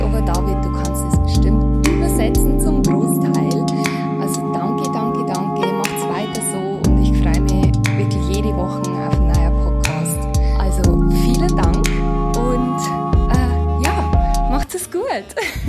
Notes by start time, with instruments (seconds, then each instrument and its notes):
Already playing: 808-style bass A1, tine electric piano C3 G3 A3 B3 D4, flute section A4 D5 G5 C6
0.35 closed hi-hat
0.64 808-style bass C2
0.85 closed hi-hat
1.13 808-style bass E2, kick
1.35 808-style bass A1, tine electric piano C3 G3 A3 B3 D4, closed hi-hat
1.84 tine electric piano D4 G4, finger snap, closed hi-hat
2.15 tine electric piano B3 E4
2.35 808-style bass D#1, closed hi-hat
2.64 tine electric piano G3 C4
2.83 tine electric piano D#3 F#3 G#3 C#4, flute section G#4 F5 G#5 C#6, closed hi-hat
2.88 tine electric piano F4
3.34 closed hi-hat
3.51 closed hi-hat
3.68 closed hi-hat
3.84 finger snap, closed hi-hat
4.34 closed hi-hat
4.85 closed hi-hat
5.35 closed hi-hat
5.63 clean electric guitar A#4
5.84 clean electric guitar G#4, finger snap, closed hi-hat
6.13 clean electric guitar F#4
6.35 closed hi-hat
6.83 808-style bass A1, tine electric piano C3 G3 A3 B3, flute section A4 D5 G5 C6, kick, closed hi-hat
6.87 tine electric piano D4
7.34 closed hi-hat
7.49 closed hi-hat
7.63 808-style bass A2, kick, closed hi-hat
7.74 closed hi-hat
7.84 finger snap, closed hi-hat
8.14 808-style bass C2
8.34 closed hi-hat
8.84 closed hi-hat
9.13 808-style bass A1, kick
9.34 808-style bass A1, closed hi-hat
9.84 808-style bass E3, finger snap, closed hi-hat
10.14 808-style bass A1
10.34 808-style bass A1, closed hi-hat
10.83 808-style bass D#1, tine electric piano D#3 F#3 G#3 C#4, flute section G#4 F5 G#5 C#6, kick, closed hi-hat
10.87 tine electric piano F4
11.34 closed hi-hat
11.49 closed hi-hat
11.63 808-style bass D#1, kick, closed hi-hat
11.74 closed hi-hat
11.84 finger snap, closed hi-hat
12.34 closed hi-hat
12.84 closed hi-hat
13.13 808-style bass D#1, kick
13.34 808-style bass D#2, kick, closed hi-hat
13.84 tine electric piano G#5, finger snap, closed hi-hat
14.13 808-style bass D#1, tine electric piano F5, kick
14.34 closed hi-hat